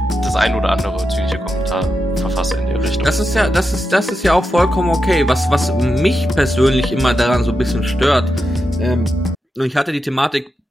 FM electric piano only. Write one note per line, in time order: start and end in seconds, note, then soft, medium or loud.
0.00 0.09 F#3 medium
0.00 4.60 G#3 loud
0.00 0.09 A3 medium
0.00 0.10 C#4 medium
0.00 0.10 E4 medium
0.09 0.27 F#3 medium
0.09 0.27 A3 medium
0.09 0.28 C#4 medium
0.09 0.28 E4 medium
0.09 0.28 G#4 medium
1.79 2.80 F#3 medium
1.79 2.81 A3 medium
1.79 2.82 C#4 medium
1.83 2.82 E4 medium
1.83 2.83 G#4 medium
2.84 3.03 F#3 medium
2.84 3.03 A3 medium
2.84 3.03 C#4 medium
2.84 3.04 E4 medium
2.84 3.04 G#4 medium
4.55 5.56 F#3 medium
4.55 5.57 B3 medium
4.55 5.57 C#4 medium
4.55 5.58 D4 medium
4.59 5.58 A4 loud
5.60 5.78 F#3 medium
5.60 5.79 B3 medium
5.60 5.79 C#4 medium
5.60 5.79 D4 medium
5.60 5.80 A4 medium
7.31 8.32 F#3 medium
7.31 8.33 A3 medium
7.31 8.33 B3 medium
7.31 8.34 D4 medium
7.36 8.35 A4 loud
8.36 8.54 F#3 medium
8.36 8.55 B3 medium
8.36 8.55 C#4 medium
8.36 8.55 D4 medium
8.36 8.56 A4 medium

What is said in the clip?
das ein oder andere zynische Kommentar verfasse in der Richtung. Das ist ja, das ist, das ist ja auch vollkommen okay. Was, was mich persönlich immer daran so ein bisschen stört, Ähm, und ich hatte die Thematik